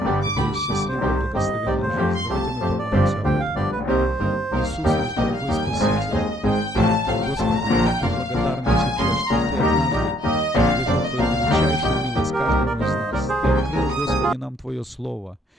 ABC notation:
X:1
M:3/4
L:1/16
Q:1/4=189
K:Cm
V:1 name="Violin section"
z2 d'2 =b2 d'3 z3 | z12 | z2 c'2 =a4- a z3 | z12 |
z8 f4 | [K:Eb] g4 e2 f2 g2 a2- | a2 f2 e4 g4 | =a4 f2 g2 a2 b2- |
b2 g2 f6 z2 | a4 c'4 b4 | b6 z2 e4 | f4 d2 e2 f4 |
g8 z4 | [K:Cm] z12 | z3/2 g/2 a2 b2 e'3 z3 |]
V:2 name="Bandoneon"
d2 z8 c2- | c4 e4 d2 c2- | c2 z8 d2- | d4 g2 f2 d2 =B2 |
c8- c2 z2 | [K:Eb] z12 | z12 | z12 |
z12 | z12 | z12 | z12 |
z8 z2 [GB]2- | [K:Cm] [GB]2 [Bd]2 [ce]4 [Bd]2 [Ac]2- | [Ac]2 z8 [FA]2 |]
V:3 name="Bandoneon"
[=B,DG]2 z2 [B,DG]2 z2 [B,DG]2 z2 | [CEG]2 z2 [CEG]2 z2 [CEG]2 z2 | [=A,FG]2 z2 [A,FG]2 z2 [A,FG]2 z2 | [CFG]2 z2 [CFG]2 z2 [=B,FG]2 z2 |
[CEB]2 z2 [CEB]2 z2 [CEB]2 z2 | [K:Eb] [B,EG]2 z2 [B,EG]2 z2 [B,EG]2 z2 | [CEA]2 z2 [CEA]2 z2 [CEA]2 z2 | [CF=A]2 z2 [CFA]2 z2 [CFA]2 z2 |
[DFB]2 z2 [DFB]2 z2 [DFB]2 z2 | [_DAB]2 z2 [DAB]2 z2 [DAB]2 z2 | [EGB]2 z2 [EGB]2 z2 [EGB]2 z2 | [CDB]2 z2 [CDB]2 z2 [CDB]2 z2 |
[B,EG]2 z2 [B,EG]2 z2 [B,EG]2 z2 | [K:Cm] [CEB]2 z2 [CEB]2 z2 [CEB]2 z2 | [B,CA]2 z2 [B,CA]2 z2 [B,CA]2 z2 |]
V:4 name="Grand piano" clef=bass
[G,,,G,,D,G,=B,G]2 z2 [D,,D,G,B,G]2 z2 [G,,,G,,D,G,B,G]2 z/2 =A,,,/2 _B,,,/2 =B,,,/2 | [C,,C,E,G,CG]2 z2 [G,,,G,,E,G,CG]2 z2 [C,,C,E,G,CG]2 z/2 D,,/2 E,,/2 =E,,/2 | [F,,F,=A,CG]2 z2 [C,,C,F,A,CG]2 z2 [F,,F,A,CG]2 z2 | [G,,,G,,F,CDG]2 z2 [D,,D,F,CDG]2 z2 [G,,,G,,F,=B,DG]2 z/2 =A,,,/2 _B,,,/2 =B,,,/2 |
[C,,C,E,B,CG]2 z2 [G,,,G,,E,B,CG]2 z2 [C,,C,E,B,CG]2 z2 | [K:Eb] [E,,E,G,B,G]2 z2 [B,,,B,,E,G,B,G]2 z2 [E,,E,G,B,G]2 z/2 F,,,/2 _G,,,/2 =G,,,/2 | [A,,,A,,E,A,CA]2 z2 [E,,,E,,E,A,CA]2 z2 [A,,,A,,E,A,CA]2 z2 | [=A,,,=A,,C,F,=A,F]2 z2 [A,,,A,,C,F,A,F]2 z2 [A,,,A,,C,F,A,F]2 z/2 G,,,/2 _A,,,/2 =A,,,/2 |
[B,,,B,,D,F,B,F]2 z2 [F,,,F,,D,F,B,F]2 z2 [B,,,B,,D,F,B,F]2 z2 | [B,,,B,,_D,A,B,F]2 z2 [F,,,F,,D,A,B,F]2 z2 [B,,,B,,D,A,B,F]2 z/2 C,,/2 _D,,/2 =D,,/2 | [E,,E,G,B,G]2 z2 [B,,,B,,E,G,B,G]2 z2 [E,,E,G,B,G]2 z2 | [B,,,B,,D,B,CF]2 z2 [F,,,F,,D,B,CF]2 z2 [B,,,B,,D,B,CF]2 z/2 C,,/2 _D,,/2 =D,,/2 |
[E,,E,G,B,G]2 z2 [B,,,B,,E,G,B,G]2 z2 [E,,E,G,B,G]2 z2 | [K:Cm] [C,,C,E,B,CG]2 z2 [G,,,G,,E,B,CG]2 z2 [C,,C,E,B,CG]2 z2 | [C,,C,E,B,CA]2 z2 [C,,C,E,B,CA]2 z2 [C,,C,E,B,CA]2 z/2 D,,/2 z |]
V:5 name="Double bass" clef=bass
G,,,2 z2 D,,2 z2 G,,,2 B,,,2 | C,,2 z2 G,,,2 z2 C,,2 E,,2 | F,,2 z2 C,,2 z2 F,,2 z2 | G,,,2 z2 D,,2 z2 G,,,2 B,,,2 |
C,,2 z2 G,,,2 z2 C,,2 z2 | [K:Eb] E,,2 z2 B,,,2 z2 E,,2 _G,,,2 | A,,,2 z2 E,,2 z2 A,,,2 z2 | =A,,,2 z2 A,,,2 z2 A,,,2 _A,,,2 |
B,,,2 z2 F,,,2 z2 B,,,2 z2 | B,,,2 z2 F,,,2 z2 B,,,2 _D,,2 | E,,2 z2 B,,,2 z2 E,,2 z2 | B,,,2 z2 F,,,2 z2 B,,,2 _D,,2 |
E,,2 z2 B,,,2 z2 E,,2 z2 | [K:Cm] C,,2 z2 G,,,2 z2 C,,2 z2 | C,,2 z2 C,,2 z2 C,,2 E,,2 |]